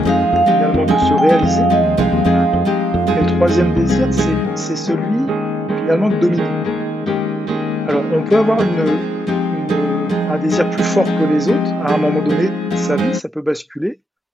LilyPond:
<<
  \new Staff \with { instrumentName = "Vibraphone" } { \time 4/4 \key f \minor \tempo 4 = 109 f''8 f''4 aes''8 g''8 f''8 ees''8 f''8~ | f''2~ f''8 r4. | r1 | r1 |
r1 | r2. r8 c''8 | }
  \new Staff \with { instrumentName = "Nylon-string guitar" } { \time 4/4 \key f \minor <f aes c' ees' aes'>8. <f aes c' ees' g'>8. <f aes c' ees' aes'>8. <f aes c' ees' aes'>8. <f aes c' ees' aes'>8 <f aes c' ees' aes'>8 | <f aes c' ees' aes'>8. <f aes c' ees' g'>8. <f aes c' ees' aes'>8. <f aes c' ees' aes'>8. <f aes c' ees' aes'>8 <f aes c' ees' aes'>8 | <ees aes bes des' aes'>8. <ees aes bes des' g'>8. <ees aes bes des' aes'>8. <ees aes bes des' aes'>8. <ees aes bes des' aes'>8 <ees aes bes des' aes'>8 | <ees aes bes des' aes'>8. <ees aes bes des' g'>8. <ees aes bes des' aes'>8. <ees aes bes des' aes'>8. <ees aes bes des' aes'>8 <ees aes bes des' aes'>8 |
<f aes c' ees' aes'>8. <f aes c' ees' g'>8. <f aes c' ees' aes'>8. <f aes c' ees' aes'>8. <f aes c' ees' aes'>8 <f aes c' ees' aes'>8 | <f aes c' ees' aes'>8. <f aes c' ees' g'>8. <f aes c' ees' aes'>8. <f aes c' ees' aes'>8. <f aes c' ees' aes'>8 <f aes c' ees' aes'>8 | }
  \new Staff \with { instrumentName = "Fretless electric bass" } { \clef bass \time 4/4 \key f \minor f,16 r16 f,16 r8 f,16 r16 f,16 r8 f,8. ees,16 c,16 ees,16 | f,16 r16 f,16 r8 f,16 r16 f,8. ees,16 c,4 r16 | r1 | r1 |
r1 | r1 | }
>>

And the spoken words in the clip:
finalement, de se réaliser. Et le troisième désir, c'est celui, finalement, de dominer. Alors, on peut avoir une, une, un désir plus fort que les autres. À un moment donné sa vie, ça peut basculer.